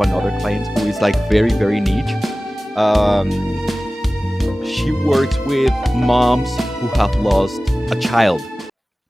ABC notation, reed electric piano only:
X:1
M:4/4
L:1/16
Q:1/4=82
K:Amix
V:1 name="Reed electric piano"
[=CDG^AB]4- [CDGAB] z3 [B,CDG=A]4- [B,CDGA] z3 | [^A,DE^A]4- [A,DEA] z3 [A,DEA=c]4- [A,DEAc] z3 | [CDEA]4- [CDEA] z3 [B,DEA]4- [B,DEA] z3 |]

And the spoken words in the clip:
another client who is like very very niche. Um she works with moms who have lost a child.